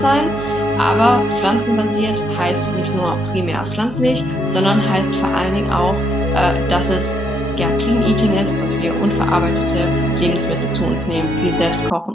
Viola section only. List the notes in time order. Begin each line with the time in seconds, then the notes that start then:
Already playing: C#4 G#4
1.94 C4 G#4
3.92 C#4 G#4
5.77 C#4 G#4
7.58 B3 G#4
8.49 B3 G#4
11.13 C#4 A4